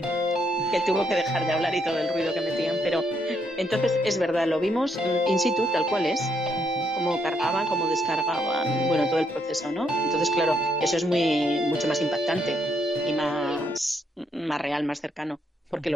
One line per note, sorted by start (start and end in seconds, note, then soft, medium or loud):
0.02 0.33 F3 medium
0.02 0.34 A3 medium
0.02 0.34 C4 medium
0.02 0.34 F4 medium
0.02 0.32 C5 medium
0.02 0.32 F5 medium
0.34 0.63 C4 soft
0.34 0.64 F4 soft
0.34 0.65 C5 soft
0.34 0.96 A5 medium
0.63 0.95 A3 medium
0.63 0.95 C4 medium
0.63 0.96 F4 medium
0.63 0.94 C5 medium
0.95 1.26 G3 soft
0.95 1.26 C4 soft
0.95 1.26 E4 soft
0.95 1.26 C5 soft
0.95 1.91 G5 medium
1.26 1.57 C3 medium
1.26 1.57 E3 medium
1.26 1.58 G3 medium
1.26 1.57 C4 medium
1.26 1.56 E4 medium
1.26 1.55 C5 medium
1.56 1.87 G3 soft
1.56 1.89 C4 soft
1.56 1.88 E4 soft
1.56 1.88 C5 medium
1.89 2.19 G3 medium
1.89 2.20 C4 medium
1.89 2.20 E4 medium
1.89 2.19 C5 medium
1.89 2.17 E5 medium
2.20 2.49 D4 soft
2.20 2.49 F4 soft
2.20 2.50 A4 soft
2.20 3.38 D5 medium
2.49 2.80 D3 medium
2.49 2.81 A3 medium
2.49 2.81 D4 medium
2.49 2.80 F4 medium
2.49 2.79 A4 medium
2.80 3.10 D4 soft
2.80 3.11 F4 soft
2.80 3.11 A4 soft
3.11 3.42 A3 medium
3.11 3.42 D4 medium
3.11 3.41 F4 medium
3.11 3.41 A4 medium
3.38 3.71 E4 soft
3.38 4.01 C5 medium
3.38 3.71 C5 medium
3.43 3.71 G3 soft
3.43 3.71 C4 soft
3.71 4.03 C3 medium
3.71 4.03 E3 medium
3.71 4.03 G3 medium
3.71 4.03 C4 loud
3.71 4.02 E4 loud
3.71 4.01 C5 loud
4.03 4.32 G3 soft
4.03 4.32 C4 soft
4.03 4.33 E4 medium
4.03 4.34 C5 medium
4.33 4.63 G3 medium
4.33 4.63 C4 medium
4.33 4.62 E4 medium
4.33 4.61 C5 medium
4.62 4.94 G3 soft
4.62 4.94 C4 medium
4.62 4.95 E4 medium
4.62 4.94 C5 medium
4.94 5.26 F3 medium
4.94 5.26 A3 medium
4.94 5.26 C4 medium
4.94 5.25 F4 medium
4.94 5.24 C5 medium
4.99 5.26 F5 medium
5.25 5.56 C4 soft
5.25 5.57 F4 soft
5.25 5.57 C5 medium
5.25 5.88 A5 loud
5.57 5.88 A3 medium
5.57 5.88 C4 medium
5.57 5.88 F4 medium
5.57 5.86 C5 medium
5.87 6.18 G3 soft
5.87 6.18 C4 soft
5.87 6.19 E4 medium
5.87 6.19 C5 soft
5.87 6.46 G5 medium
6.19 6.50 C3 medium
6.19 6.50 E3 medium
6.19 6.50 G3 medium
6.19 6.49 C4 medium
6.19 6.48 E4 medium
6.19 6.49 C5 medium
6.47 6.80 C4 medium
6.47 6.81 E4 medium
6.47 6.81 C5 medium
6.47 7.12 G5 loud
6.52 6.79 G3 soft
6.80 7.12 G3 medium
6.80 7.12 C4 medium
6.80 7.12 E4 medium
6.80 7.11 C5 medium
7.11 7.43 D4 soft
7.11 7.42 F4 medium
7.11 7.43 A4 soft
7.11 7.43 F5 medium
7.40 7.73 D3 medium
7.40 7.73 A3 medium
7.40 7.66 A5 medium
7.44 7.74 D4 medium
7.44 7.73 F4 medium
7.44 7.71 A4 medium
7.67 8.28 A5 loud
7.72 8.02 D4 soft
7.72 8.02 F4 soft
7.72 8.03 A4 medium
8.02 8.34 A3 medium
8.02 8.35 D4 medium
8.02 8.35 F4 medium
8.02 8.34 A4 medium
8.34 8.65 G3 soft
8.34 8.65 C4 soft
8.34 8.66 E4 medium
8.34 8.66 C5 medium
8.34 9.23 G5 medium
8.65 8.96 C3 medium
8.65 8.97 E3 medium
8.65 8.97 G3 medium
8.65 8.97 C4 medium
8.65 8.97 E4 medium
8.65 8.95 C5 medium
8.96 9.26 G3 soft
8.96 9.27 C4 soft
8.96 9.28 E4 medium
8.96 9.27 C5 medium
9.27 9.58 G3 medium
9.27 9.59 C4 medium
9.27 9.58 E4 medium
9.27 9.57 C5 medium
9.58 9.88 G3 soft
9.58 9.88 C4 soft
9.58 9.89 E4 medium
9.58 9.89 C5 medium
9.88 10.19 D3 medium
9.88 10.19 A3 medium
9.88 10.19 D4 medium
9.88 10.19 F4 medium
9.88 10.18 A4 medium
9.88 10.80 A5 loud
10.19 10.51 D4 soft
10.19 10.51 F4 soft
10.19 10.50 A4 medium
10.50 10.81 D3 medium
10.50 10.81 A3 medium
10.50 10.82 D4 medium
10.50 10.80 F4 medium
10.50 10.79 A4 medium
10.80 11.11 D4 soft
10.80 11.12 F4 medium
10.80 11.11 A4 medium
10.80 10.89 G5 medium
11.12 11.42 A3 medium
11.12 11.42 D4 medium
11.12 11.42 F4 medium
11.12 11.40 A4 medium
11.12 11.69 F5 medium
11.42 11.72 D4 soft
11.42 11.73 F4 soft
11.42 11.72 A4 medium
11.73 12.03 D3 medium
11.73 12.03 A3 medium
11.73 12.04 D4 medium
11.73 12.03 F4 medium
11.73 12.02 A4 medium
11.73 12.31 D5 medium
12.03 12.35 D4 soft
12.03 12.34 F4 soft
12.03 12.34 A4 medium
12.35 12.65 D3 medium
12.35 12.65 A3 medium
12.35 12.64 D4 medium
12.35 12.64 F4 medium
12.35 12.62 A4 medium
12.35 13.54 D5 medium
12.64 12.94 D4 soft
12.64 12.95 F4 soft
12.64 12.95 A4 soft
12.95 13.26 D3 medium
12.95 13.26 A3 medium
12.95 13.26 D4 medium
12.95 13.26 F4 medium
12.95 13.24 A4 medium
13.25 13.56 D4 medium
13.25 13.56 F4 soft
13.25 13.56 A4 medium
13.56 13.78 A3 medium
13.56 13.78 D4 medium
13.56 13.78 F4 medium
13.56 13.78 A4 medium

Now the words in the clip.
que tuvo que dejar de hablar y todo el ruido que metían. Pero entonces es verdad, lo vimos in situ, tal cual es, uh -huh. cómo cargaban, cómo descargaban, bueno, todo el proceso, ¿no? Entonces, claro, eso es muy mucho más impactante y más, más real, más cercano, porque uh -huh.